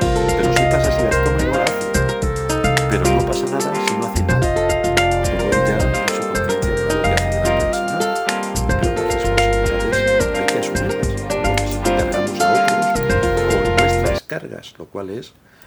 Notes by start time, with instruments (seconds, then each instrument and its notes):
Already playing: clean electric guitar G3 C4 F4 A#4, kora A4 C5
0.01 upright bass C2, kora F4, synth texture G4 G5, clarinet A#4, kick, open hi-hat, crash, impact, shaker
0.16 kora A4, open hi-hat
0.28 kora F5, kick, shaker
0.43 upright bass C2, kora F4, shaker
0.56 clarinet D#5, kora F5, finger snap, open hi-hat, shaker
0.71 open hi-hat
0.83 clean electric guitar G3 A#3 C4 F4, kick, shaker
0.98 kora A#4, open hi-hat, shaker
1.11 upright bass C2, clarinet A#4, kora C5, open hi-hat, shaker
1.26 open hi-hat
1.39 upright bass G1, kora D#4, clarinet C5, kick, shaker
1.52 clean electric guitar G3 C4 F4, kora F5, open hi-hat, shaker
1.56 clean electric guitar A#3
1.67 clarinet A#4, finger snap, open hi-hat, shaker
1.81 open hi-hat
1.94 upright bass C2, kora C5, shaker
2.09 kora A#4, shaker
2.22 upright bass C2, clarinet A4, kick, open hi-hat, shaker
2.36 open hi-hat
2.49 kora D#4, shaker
2.64 upright bass C2, kora F5, open hi-hat, shaker
2.77 finger snap, open hi-hat, shaker
2.92 open hi-hat
3.03 clean electric guitar G3 C4 F4, kora F4, clarinet G4, shaker
3.07 clean electric guitar A#4
3.19 kick, open hi-hat, shaker
3.33 open hi-hat, shaker
3.47 open hi-hat
3.60 kora A4, shaker
3.72 clean electric guitar G3 C4 F4, open hi-hat, shaker
3.76 clean electric guitar A#3
3.88 finger snap, open hi-hat, shaker
4.02 open hi-hat
4.15 upright bass F2, shaker
4.29 upright bass C2, kora C5, shaker
4.42 upright bass F1, kora F4, clarinet D#5, kick, open hi-hat, shaker
4.56 kora A4, open hi-hat
4.69 kora F5, kick, shaker
4.84 upright bass F1, kora F4, shaker
4.91 clarinet D#5
4.97 clarinet D5, kora F5, finger snap, open hi-hat, shaker
5.11 open hi-hat
5.23 clean electric guitar G3 C4 F4, kick, shaker
5.27 clean electric guitar A#3
5.39 kora A#4, open hi-hat, shaker
5.52 upright bass F1, kora C5, clarinet C5, open hi-hat, shaker
5.67 open hi-hat
5.79 upright bass C2, kora D#4, kick, shaker
5.92 clean electric guitar G3 C4 F4, kora F5, open hi-hat, shaker
5.96 clean electric guitar A#3
6.08 clarinet A4, finger snap, open hi-hat, shaker
6.22 open hi-hat
6.35 upright bass F1, kora C5, shaker
6.49 kora A#4, shaker
6.62 upright bass F1, clarinet A#4, kick, open hi-hat, shaker
6.77 open hi-hat
6.90 kora D#4, shaker
7.04 upright bass F1, kora F5, open hi-hat, shaker
7.17 clarinet D#5, finger snap, open hi-hat, shaker
7.32 open hi-hat
7.43 clean electric guitar G3 C4 F4 A#4, kora F4, shaker
7.60 kick, open hi-hat, shaker
7.73 clarinet F5, open hi-hat, shaker
7.88 open hi-hat
8.00 kora A4, shaker
8.15 open hi-hat, shaker
8.26 clean electric guitar G3 A#3 C4 F4, finger snap, open hi-hat, shaker
8.43 open hi-hat
8.55 upright bass A#1, shaker
8.69 upright bass F1, kora C5, shaker
8.82 upright bass G1, string section D3 G3 A#3 F4, kora F4, clarinet A#4, kick, open hi-hat, shaker
8.96 kora A4, open hi-hat
9.10 kora F5, kick, shaker
9.24 upright bass G1, kora F4, shaker
9.37 kora F5, finger snap, open hi-hat, shaker
9.53 open hi-hat
9.63 clean electric guitar G3 A#3 C4 F4, kick, shaker
9.79 kora A#4, open hi-hat, shaker
9.92 upright bass G1, kora C5, clarinet C5, open hi-hat, shaker
10.07 open hi-hat
10.20 upright bass D2, kora D4, clarinet A#4, kick, shaker
10.33 clean electric guitar G3 C4 F4 A#4, kora F5, open hi-hat, shaker
10.48 finger snap, open hi-hat, shaker
10.63 open hi-hat
10.75 upright bass G1, kora C5, shaker
10.89 kora A#4, shaker
11.03 upright bass G1, kick, open hi-hat, shaker
11.17 open hi-hat
11.30 kora D4, shaker
11.44 upright bass G1, kora F5, open hi-hat, shaker
11.58 finger snap, open hi-hat, shaker
11.72 open hi-hat
11.83 clean electric guitar G3 C4 F4 A#4, kora F4, clarinet C5, shaker
11.99 kick, open hi-hat, shaker
12.12 clarinet D5, open hi-hat, shaker
12.27 open hi-hat
12.40 kora A4, clarinet F5, shaker
12.53 clean electric guitar G3 A#3 C4 F4, open hi-hat, shaker
12.68 finger snap, open hi-hat, shaker
12.82 open hi-hat
12.95 upright bass C2, clarinet A#4, shaker
13.09 upright bass G1, kora C5, shaker
13.22 upright bass F1, string section D#3 A#3 C4, kora F4, kick, open hi-hat, shaker
13.37 kora A4, open hi-hat
13.50 kora F5, kick, shaker
13.65 upright bass F1, kora F4, shaker
13.77 kora F5, finger snap, open hi-hat, shaker
13.93 open hi-hat
14.04 clean electric guitar G3 A#3 C4 F4, clarinet D5, kick, shaker